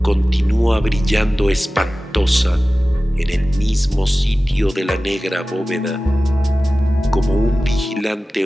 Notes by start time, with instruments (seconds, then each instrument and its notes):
Already playing: analog synth bass B1, ambient pad D3 F#3 E4 G#4
0.80 analog synth bass E1
1.38 analog synth bass E1
1.77 kick, cross-stick
2.16 analog synth bass B1
2.55 analog synth bass B1
2.94 analog synth bass D1
3.32 analog synth bass F#1, ambient pad B2, cabasa
3.53 cabasa
3.91 analog synth bass F#1, ambient pad A3, cabasa
4.11 cabasa
4.28 ambient pad G#5
4.50 analog synth bass F#1
4.70 ambient pad E4, cabasa
4.89 kick, cross-stick, cabasa
5.48 cabasa
5.67 cabasa
5.87 cabasa
6.05 analog synth bass C#2
6.26 cabasa
6.45 cabasa
6.65 cabasa
7.04 analog synth bass F#1, cabasa
7.23 cabasa
7.61 analog synth bass F#1
7.82 cabasa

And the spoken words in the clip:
continúa brillando espantosa en el mismo sitio de la negra bóveda, como un vigilante